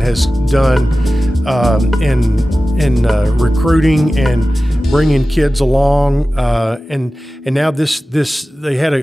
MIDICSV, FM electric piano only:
0, 0, Header, 1, 2, 480
1, 0, Start_track
1, 0, Tempo, 582524
1, 147, Time_signature, 4, 2, 24, 8
1, 7384, End_track
2, 0, Start_track
2, 0, Title_t, "FM electric piano"
2, 0, Program_c, 0, 5
2, 0, Control_c, 0, 64, 127
2, 0, Note_on_c, 0, 54, 72
2, 0, Note_on_c, 0, 59, 68
2, 0, Note_on_c, 0, 62, 69
2, 0, Note_on_c, 0, 64, 68
2, 0, Note_on_c, 0, 69, 83
2, 108, Note_off_c, 0, 54, 0
2, 113, Note_off_c, 0, 59, 0
2, 121, Note_off_c, 0, 62, 0
2, 126, Note_off_c, 0, 64, 0
2, 127, Note_on_c, 0, 55, 78
2, 133, Note_off_c, 0, 69, 0
2, 138, Note_on_c, 0, 59, 77
2, 152, Note_on_c, 0, 62, 77
2, 156, Control_c, 0, 64, 0
2, 163, Note_on_c, 0, 64, 75
2, 178, Note_on_c, 0, 69, 93
2, 294, Control_c, 0, 64, 127
2, 830, Note_off_c, 0, 55, 0
2, 835, Note_off_c, 0, 59, 0
2, 842, Note_off_c, 0, 62, 0
2, 848, Note_off_c, 0, 64, 0
2, 853, Note_on_c, 0, 55, 69
2, 856, Note_off_c, 0, 69, 0
2, 859, Note_on_c, 0, 59, 64
2, 863, Note_on_c, 0, 62, 63
2, 872, Note_on_c, 0, 64, 61
2, 879, Note_on_c, 0, 69, 81
2, 1313, Note_off_c, 0, 55, 0
2, 1316, Note_off_c, 0, 59, 0
2, 1318, Note_off_c, 0, 62, 0
2, 1322, Note_on_c, 0, 55, 77
2, 1323, Note_off_c, 0, 64, 0
2, 1326, Note_off_c, 0, 69, 0
2, 1335, Note_on_c, 0, 59, 66
2, 1347, Note_on_c, 0, 62, 67
2, 1362, Note_on_c, 0, 64, 68
2, 1372, Note_on_c, 0, 69, 86
2, 2027, Note_off_c, 0, 55, 0
2, 2034, Note_off_c, 0, 59, 0
2, 2040, Note_off_c, 0, 62, 0
2, 2046, Note_on_c, 0, 55, 82
2, 2047, Note_off_c, 0, 64, 0
2, 2052, Note_off_c, 0, 69, 0
2, 2057, Note_on_c, 0, 59, 76
2, 2070, Note_on_c, 0, 62, 74
2, 2083, Note_on_c, 0, 64, 73
2, 2094, Note_on_c, 0, 69, 91
2, 2749, Note_off_c, 0, 55, 0
2, 2755, Note_off_c, 0, 59, 0
2, 2761, Note_off_c, 0, 62, 0
2, 2768, Note_off_c, 0, 64, 0
2, 2773, Note_off_c, 0, 69, 0
2, 2773, Note_on_c, 0, 55, 69
2, 2780, Note_on_c, 0, 59, 60
2, 2787, Note_on_c, 0, 62, 60
2, 2795, Note_on_c, 0, 64, 64
2, 2799, Note_on_c, 0, 69, 75
2, 3233, Note_off_c, 0, 55, 0
2, 3237, Note_off_c, 0, 59, 0
2, 3240, Note_off_c, 0, 62, 0
2, 3244, Note_off_c, 0, 64, 0
2, 3244, Note_on_c, 0, 55, 71
2, 3246, Note_off_c, 0, 69, 0
2, 3257, Note_on_c, 0, 59, 64
2, 3269, Note_on_c, 0, 62, 62
2, 3281, Note_on_c, 0, 64, 65
2, 3294, Note_on_c, 0, 69, 81
2, 3939, Note_off_c, 0, 59, 0
2, 3948, Note_off_c, 0, 55, 0
2, 3948, Note_on_c, 0, 59, 71
2, 3961, Note_off_c, 0, 62, 0
2, 3967, Note_off_c, 0, 64, 0
2, 3973, Note_off_c, 0, 69, 0
2, 3987, Note_on_c, 0, 64, 67
2, 3999, Control_c, 0, 64, 0
2, 4026, Note_on_c, 0, 68, 80
2, 4138, Control_c, 0, 64, 127
2, 6682, Note_off_c, 0, 59, 0
2, 6720, Note_off_c, 0, 64, 0
2, 6760, Note_off_c, 0, 68, 0
2, 7384, End_track
0, 0, End_of_file